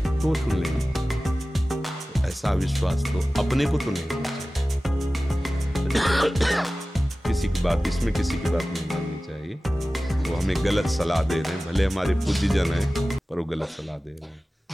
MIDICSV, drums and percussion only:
0, 0, Header, 1, 2, 480
1, 0, Start_track
1, 0, Tempo, 600000
1, 43, Time_signature, 4, 2, 24, 8
1, 10547, End_track
2, 0, Start_track
2, 0, Title_t, "Drums"
2, 40, Note_on_c, 9, 82, 72
2, 41, Note_on_c, 9, 36, 115
2, 120, Note_off_c, 9, 82, 0
2, 121, Note_off_c, 9, 36, 0
2, 162, Note_on_c, 9, 82, 55
2, 242, Note_off_c, 9, 82, 0
2, 278, Note_on_c, 9, 37, 86
2, 280, Note_on_c, 9, 42, 87
2, 280, Note_on_c, 9, 82, 62
2, 358, Note_off_c, 9, 37, 0
2, 360, Note_off_c, 9, 42, 0
2, 360, Note_off_c, 9, 82, 0
2, 400, Note_on_c, 9, 82, 85
2, 401, Note_on_c, 9, 36, 103
2, 480, Note_off_c, 9, 82, 0
2, 481, Note_off_c, 9, 36, 0
2, 519, Note_on_c, 9, 37, 100
2, 519, Note_on_c, 9, 82, 83
2, 599, Note_off_c, 9, 37, 0
2, 599, Note_off_c, 9, 82, 0
2, 641, Note_on_c, 9, 82, 60
2, 721, Note_off_c, 9, 82, 0
2, 764, Note_on_c, 9, 42, 93
2, 764, Note_on_c, 9, 82, 64
2, 844, Note_off_c, 9, 42, 0
2, 844, Note_off_c, 9, 82, 0
2, 883, Note_on_c, 9, 37, 94
2, 883, Note_on_c, 9, 82, 82
2, 963, Note_off_c, 9, 37, 0
2, 963, Note_off_c, 9, 82, 0
2, 1002, Note_on_c, 9, 36, 91
2, 1003, Note_on_c, 9, 82, 79
2, 1082, Note_off_c, 9, 36, 0
2, 1083, Note_off_c, 9, 82, 0
2, 1121, Note_on_c, 9, 82, 56
2, 1201, Note_off_c, 9, 82, 0
2, 1241, Note_on_c, 9, 36, 89
2, 1242, Note_on_c, 9, 42, 83
2, 1242, Note_on_c, 9, 82, 61
2, 1321, Note_off_c, 9, 36, 0
2, 1322, Note_off_c, 9, 42, 0
2, 1322, Note_off_c, 9, 82, 0
2, 1360, Note_on_c, 9, 82, 70
2, 1440, Note_off_c, 9, 82, 0
2, 1480, Note_on_c, 9, 82, 81
2, 1483, Note_on_c, 9, 39, 100
2, 1560, Note_off_c, 9, 82, 0
2, 1563, Note_off_c, 9, 39, 0
2, 1601, Note_on_c, 9, 82, 59
2, 1681, Note_off_c, 9, 82, 0
2, 1722, Note_on_c, 9, 36, 97
2, 1724, Note_on_c, 9, 42, 63
2, 1724, Note_on_c, 9, 82, 48
2, 1802, Note_off_c, 9, 36, 0
2, 1804, Note_off_c, 9, 42, 0
2, 1804, Note_off_c, 9, 82, 0
2, 1842, Note_on_c, 9, 82, 91
2, 1922, Note_off_c, 9, 82, 0
2, 1962, Note_on_c, 9, 82, 70
2, 1963, Note_on_c, 9, 36, 116
2, 2042, Note_off_c, 9, 82, 0
2, 2043, Note_off_c, 9, 36, 0
2, 2084, Note_on_c, 9, 82, 58
2, 2164, Note_off_c, 9, 82, 0
2, 2203, Note_on_c, 9, 42, 90
2, 2203, Note_on_c, 9, 82, 64
2, 2283, Note_off_c, 9, 42, 0
2, 2283, Note_off_c, 9, 82, 0
2, 2323, Note_on_c, 9, 36, 100
2, 2323, Note_on_c, 9, 82, 88
2, 2403, Note_off_c, 9, 36, 0
2, 2403, Note_off_c, 9, 82, 0
2, 2442, Note_on_c, 9, 37, 101
2, 2442, Note_on_c, 9, 82, 84
2, 2522, Note_off_c, 9, 37, 0
2, 2522, Note_off_c, 9, 82, 0
2, 2564, Note_on_c, 9, 82, 61
2, 2644, Note_off_c, 9, 82, 0
2, 2685, Note_on_c, 9, 42, 95
2, 2685, Note_on_c, 9, 82, 63
2, 2765, Note_off_c, 9, 42, 0
2, 2765, Note_off_c, 9, 82, 0
2, 2804, Note_on_c, 9, 82, 83
2, 2805, Note_on_c, 9, 37, 93
2, 2884, Note_off_c, 9, 82, 0
2, 2885, Note_off_c, 9, 37, 0
2, 2923, Note_on_c, 9, 36, 92
2, 2924, Note_on_c, 9, 82, 78
2, 3003, Note_off_c, 9, 36, 0
2, 3004, Note_off_c, 9, 82, 0
2, 3042, Note_on_c, 9, 37, 100
2, 3042, Note_on_c, 9, 82, 59
2, 3122, Note_off_c, 9, 37, 0
2, 3122, Note_off_c, 9, 82, 0
2, 3165, Note_on_c, 9, 42, 79
2, 3165, Note_on_c, 9, 82, 56
2, 3245, Note_off_c, 9, 42, 0
2, 3245, Note_off_c, 9, 82, 0
2, 3281, Note_on_c, 9, 82, 71
2, 3283, Note_on_c, 9, 37, 95
2, 3361, Note_off_c, 9, 82, 0
2, 3363, Note_off_c, 9, 37, 0
2, 3400, Note_on_c, 9, 82, 84
2, 3404, Note_on_c, 9, 39, 98
2, 3480, Note_off_c, 9, 82, 0
2, 3484, Note_off_c, 9, 39, 0
2, 3520, Note_on_c, 9, 82, 58
2, 3600, Note_off_c, 9, 82, 0
2, 3642, Note_on_c, 9, 42, 66
2, 3642, Note_on_c, 9, 82, 48
2, 3722, Note_off_c, 9, 42, 0
2, 3722, Note_off_c, 9, 82, 0
2, 3760, Note_on_c, 9, 82, 89
2, 3840, Note_off_c, 9, 82, 0
2, 3882, Note_on_c, 9, 82, 72
2, 3883, Note_on_c, 9, 36, 123
2, 3962, Note_off_c, 9, 82, 0
2, 3963, Note_off_c, 9, 36, 0
2, 4002, Note_on_c, 9, 82, 55
2, 4082, Note_off_c, 9, 82, 0
2, 4119, Note_on_c, 9, 37, 94
2, 4120, Note_on_c, 9, 42, 90
2, 4120, Note_on_c, 9, 82, 65
2, 4199, Note_off_c, 9, 37, 0
2, 4200, Note_off_c, 9, 42, 0
2, 4200, Note_off_c, 9, 82, 0
2, 4242, Note_on_c, 9, 82, 85
2, 4243, Note_on_c, 9, 36, 102
2, 4322, Note_off_c, 9, 82, 0
2, 4323, Note_off_c, 9, 36, 0
2, 4361, Note_on_c, 9, 37, 105
2, 4361, Note_on_c, 9, 82, 85
2, 4441, Note_off_c, 9, 37, 0
2, 4441, Note_off_c, 9, 82, 0
2, 4484, Note_on_c, 9, 82, 59
2, 4564, Note_off_c, 9, 82, 0
2, 4605, Note_on_c, 9, 42, 92
2, 4605, Note_on_c, 9, 82, 66
2, 4685, Note_off_c, 9, 42, 0
2, 4685, Note_off_c, 9, 82, 0
2, 4724, Note_on_c, 9, 37, 94
2, 4724, Note_on_c, 9, 82, 83
2, 4804, Note_off_c, 9, 37, 0
2, 4804, Note_off_c, 9, 82, 0
2, 4843, Note_on_c, 9, 36, 92
2, 4844, Note_on_c, 9, 82, 80
2, 4923, Note_off_c, 9, 36, 0
2, 4924, Note_off_c, 9, 82, 0
2, 4963, Note_on_c, 9, 82, 58
2, 5043, Note_off_c, 9, 82, 0
2, 5082, Note_on_c, 9, 36, 92
2, 5086, Note_on_c, 9, 42, 81
2, 5086, Note_on_c, 9, 82, 60
2, 5162, Note_off_c, 9, 36, 0
2, 5166, Note_off_c, 9, 42, 0
2, 5166, Note_off_c, 9, 82, 0
2, 5203, Note_on_c, 9, 82, 71
2, 5283, Note_off_c, 9, 82, 0
2, 5322, Note_on_c, 9, 82, 84
2, 5326, Note_on_c, 9, 39, 102
2, 5402, Note_off_c, 9, 82, 0
2, 5406, Note_off_c, 9, 39, 0
2, 5443, Note_on_c, 9, 82, 60
2, 5523, Note_off_c, 9, 82, 0
2, 5562, Note_on_c, 9, 36, 96
2, 5564, Note_on_c, 9, 42, 64
2, 5564, Note_on_c, 9, 82, 47
2, 5642, Note_off_c, 9, 36, 0
2, 5644, Note_off_c, 9, 42, 0
2, 5644, Note_off_c, 9, 82, 0
2, 5682, Note_on_c, 9, 82, 85
2, 5762, Note_off_c, 9, 82, 0
2, 5803, Note_on_c, 9, 36, 119
2, 5803, Note_on_c, 9, 82, 73
2, 5883, Note_off_c, 9, 36, 0
2, 5883, Note_off_c, 9, 82, 0
2, 5924, Note_on_c, 9, 82, 55
2, 6004, Note_off_c, 9, 82, 0
2, 6042, Note_on_c, 9, 42, 89
2, 6042, Note_on_c, 9, 82, 65
2, 6122, Note_off_c, 9, 42, 0
2, 6122, Note_off_c, 9, 82, 0
2, 6162, Note_on_c, 9, 82, 85
2, 6163, Note_on_c, 9, 36, 98
2, 6242, Note_off_c, 9, 82, 0
2, 6243, Note_off_c, 9, 36, 0
2, 6280, Note_on_c, 9, 37, 108
2, 6280, Note_on_c, 9, 82, 88
2, 6360, Note_off_c, 9, 37, 0
2, 6360, Note_off_c, 9, 82, 0
2, 6402, Note_on_c, 9, 82, 61
2, 6482, Note_off_c, 9, 82, 0
2, 6522, Note_on_c, 9, 36, 94
2, 6523, Note_on_c, 9, 42, 96
2, 6523, Note_on_c, 9, 82, 65
2, 6602, Note_off_c, 9, 36, 0
2, 6603, Note_off_c, 9, 42, 0
2, 6603, Note_off_c, 9, 82, 0
2, 6642, Note_on_c, 9, 37, 97
2, 6642, Note_on_c, 9, 82, 82
2, 6722, Note_off_c, 9, 37, 0
2, 6722, Note_off_c, 9, 82, 0
2, 6762, Note_on_c, 9, 36, 94
2, 6763, Note_on_c, 9, 82, 79
2, 6842, Note_off_c, 9, 36, 0
2, 6843, Note_off_c, 9, 82, 0
2, 6880, Note_on_c, 9, 82, 58
2, 6881, Note_on_c, 9, 37, 104
2, 6960, Note_off_c, 9, 82, 0
2, 6961, Note_off_c, 9, 37, 0
2, 7004, Note_on_c, 9, 42, 83
2, 7004, Note_on_c, 9, 82, 60
2, 7084, Note_off_c, 9, 42, 0
2, 7084, Note_off_c, 9, 82, 0
2, 7120, Note_on_c, 9, 82, 70
2, 7123, Note_on_c, 9, 37, 99
2, 7200, Note_off_c, 9, 82, 0
2, 7203, Note_off_c, 9, 37, 0
2, 7722, Note_on_c, 9, 82, 73
2, 7723, Note_on_c, 9, 36, 121
2, 7802, Note_off_c, 9, 82, 0
2, 7803, Note_off_c, 9, 36, 0
2, 7843, Note_on_c, 9, 82, 55
2, 7923, Note_off_c, 9, 82, 0
2, 7960, Note_on_c, 9, 37, 91
2, 7961, Note_on_c, 9, 42, 90
2, 7961, Note_on_c, 9, 82, 66
2, 8040, Note_off_c, 9, 37, 0
2, 8041, Note_off_c, 9, 42, 0
2, 8041, Note_off_c, 9, 82, 0
2, 8081, Note_on_c, 9, 82, 84
2, 8082, Note_on_c, 9, 36, 99
2, 8161, Note_off_c, 9, 82, 0
2, 8162, Note_off_c, 9, 36, 0
2, 8200, Note_on_c, 9, 37, 103
2, 8200, Note_on_c, 9, 82, 88
2, 8280, Note_off_c, 9, 37, 0
2, 8280, Note_off_c, 9, 82, 0
2, 8322, Note_on_c, 9, 82, 64
2, 8402, Note_off_c, 9, 82, 0
2, 8444, Note_on_c, 9, 42, 95
2, 8444, Note_on_c, 9, 82, 67
2, 8524, Note_off_c, 9, 42, 0
2, 8524, Note_off_c, 9, 82, 0
2, 8564, Note_on_c, 9, 37, 101
2, 8564, Note_on_c, 9, 82, 81
2, 8644, Note_off_c, 9, 37, 0
2, 8644, Note_off_c, 9, 82, 0
2, 8683, Note_on_c, 9, 36, 93
2, 8686, Note_on_c, 9, 82, 78
2, 8763, Note_off_c, 9, 36, 0
2, 8766, Note_off_c, 9, 82, 0
2, 8803, Note_on_c, 9, 82, 60
2, 8883, Note_off_c, 9, 82, 0
2, 8922, Note_on_c, 9, 36, 89
2, 8924, Note_on_c, 9, 42, 85
2, 8924, Note_on_c, 9, 82, 59
2, 9002, Note_off_c, 9, 36, 0
2, 9004, Note_off_c, 9, 42, 0
2, 9004, Note_off_c, 9, 82, 0
2, 9040, Note_on_c, 9, 82, 72
2, 9120, Note_off_c, 9, 82, 0
2, 9161, Note_on_c, 9, 82, 82
2, 9164, Note_on_c, 9, 39, 100
2, 9241, Note_off_c, 9, 82, 0
2, 9244, Note_off_c, 9, 39, 0
2, 9280, Note_on_c, 9, 82, 59
2, 9360, Note_off_c, 9, 82, 0
2, 9403, Note_on_c, 9, 36, 98
2, 9405, Note_on_c, 9, 42, 66
2, 9405, Note_on_c, 9, 82, 49
2, 9483, Note_off_c, 9, 36, 0
2, 9485, Note_off_c, 9, 42, 0
2, 9485, Note_off_c, 9, 82, 0
2, 9523, Note_on_c, 9, 82, 87
2, 9603, Note_off_c, 9, 82, 0
2, 9643, Note_on_c, 9, 36, 124
2, 9643, Note_on_c, 9, 82, 73
2, 9723, Note_off_c, 9, 36, 0
2, 9723, Note_off_c, 9, 82, 0
2, 9764, Note_on_c, 9, 82, 55
2, 9844, Note_off_c, 9, 82, 0
2, 9882, Note_on_c, 9, 42, 93
2, 9882, Note_on_c, 9, 82, 67
2, 9962, Note_off_c, 9, 42, 0
2, 9962, Note_off_c, 9, 82, 0
2, 10002, Note_on_c, 9, 82, 88
2, 10003, Note_on_c, 9, 36, 98
2, 10082, Note_off_c, 9, 82, 0
2, 10083, Note_off_c, 9, 36, 0
2, 10121, Note_on_c, 9, 37, 105
2, 10121, Note_on_c, 9, 82, 89
2, 10201, Note_off_c, 9, 37, 0
2, 10201, Note_off_c, 9, 82, 0
2, 10243, Note_on_c, 9, 82, 64
2, 10323, Note_off_c, 9, 82, 0
2, 10365, Note_on_c, 9, 42, 94
2, 10365, Note_on_c, 9, 82, 67
2, 10445, Note_off_c, 9, 42, 0
2, 10445, Note_off_c, 9, 82, 0
2, 10484, Note_on_c, 9, 37, 100
2, 10484, Note_on_c, 9, 82, 84
2, 10547, Note_off_c, 9, 37, 0
2, 10547, Note_off_c, 9, 82, 0
2, 10547, End_track
0, 0, End_of_file